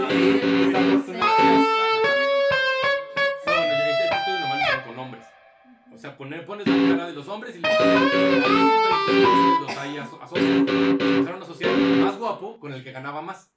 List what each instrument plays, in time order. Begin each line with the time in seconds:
0.10 overdriven electric guitar C#4 G4 B4
0.42 overdriven electric guitar C#4 G4 B4
0.75 overdriven electric guitar C#4 G4 B4
1.22 lead electric guitar A4
1.39 overdriven electric guitar C#4 G4 B4
2.04 lead electric guitar C#5
2.52 lead electric guitar C5
2.84 lead electric guitar C#5
3.17 lead electric guitar C#5
3.48 lead electric guitar E5
4.13 lead electric guitar G5
6.67 overdriven electric guitar C#4 G4 B4
7.64 lead electric guitar D#5
7.80 overdriven electric guitar C#4 G4 B4
7.96 lead electric guitar C#5
8.12 overdriven electric guitar C#4 G4 B4
8.45 overdriven electric guitar C#4 G4 B4, lead electric guitar A4
8.92 lead electric guitar G4
9.08 overdriven electric guitar C#4 G4 B4
9.24 overdriven electric guitar C#4 G4 B4, lead electric guitar E4
10.36 overdriven electric guitar C#4 G4 B4
10.68 overdriven electric guitar C#4 G4 B4
11.00 overdriven electric guitar C#4 G4 B4
11.64 overdriven electric guitar C#4 G4 B4
11.78 overdriven electric guitar C#4 G4 B4